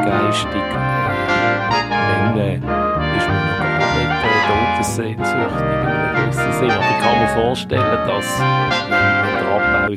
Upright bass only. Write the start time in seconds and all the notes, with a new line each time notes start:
0.08 A2
0.40 D2
0.72 C2
1.03 G1
1.35 A1
1.66 A#1
1.99 G#1
2.30 C2
2.61 D2
2.94 D#2
3.27 G2
3.57 F2
3.90 D#2
4.21 G2
4.53 F2
4.86 G#2
5.17 G2
5.49 C2
5.81 D2
6.13 C2
6.45 A#1
6.76 B1
6.96 muted upright bass stroke
7.09 C#2
7.40 F#2
7.71 G#2
7.82 F#2
7.93 D#2
8.04 A#2
8.34 C3
8.66 A#2
8.87 muted upright bass stroke
8.99 G2
9.31 F2
9.63 D2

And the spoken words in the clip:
geistig. Äh, dann äh, ist man noch gar nicht äh, todessehnsüchtig in einem gewissen Sinn. Aber ich kann mir vorstellen, dass wenn, wenn der Abbau